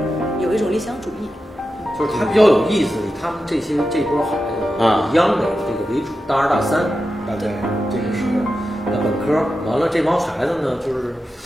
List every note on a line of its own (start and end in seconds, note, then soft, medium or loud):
0.00 0.23 D#3 medium
0.00 0.23 D4 medium
0.00 0.23 D#4 medium
0.00 0.21 G4 medium
0.00 0.21 C5 medium
0.00 0.19 D#5 medium
0.00 0.22 F5 medium
0.00 0.23 G5 medium
0.20 1.19 C4 medium
0.20 1.20 F4 medium
0.20 1.20 G4 medium
0.20 1.20 C5 medium
1.58 1.84 G5 medium
1.86 1.99 A#5 medium
2.00 2.13 C6 medium
2.14 2.27 A#5 medium
2.27 2.53 G5 medium
2.40 3.40 D4 medium
2.40 3.40 F4 medium
2.40 3.40 A#4 medium
2.40 3.40 D5 medium
3.78 4.28 D4 medium
3.78 4.28 F4 medium
3.78 4.28 A#4 medium
3.78 4.29 D5 medium
4.06 4.19 A#5 medium
4.19 4.31 G5 medium
4.32 4.57 D4 medium
4.32 4.58 F4 medium
4.32 4.58 A#4 medium
4.32 4.58 D5 medium
4.32 4.59 G5 medium
4.60 5.35 D4 medium
4.60 5.35 G4 medium
4.60 5.35 A#4 medium
4.60 5.36 D5 medium
5.43 6.42 D4 medium
5.43 6.43 G4 medium
5.43 6.43 A#4 medium
5.43 6.43 D5 medium
6.53 7.52 G#2 medium
6.53 7.52 C4 medium
6.53 7.53 F4 medium
6.53 7.53 G#4 medium
6.53 7.53 C5 medium
7.63 8.62 G#2 medium
7.63 8.63 C4 medium
7.63 8.63 F4 medium
7.63 8.63 G#4 medium
7.63 8.63 C5 medium
8.46 8.97 C6 medium
8.86 8.99 G#2 medium
8.86 8.98 C4 medium
8.86 9.00 F4 medium
8.86 8.99 G#4 medium
8.86 9.00 C5 medium
9.00 9.75 C4 medium
9.00 9.75 D#4 medium
9.00 9.75 G#4 medium
9.00 9.76 C5 medium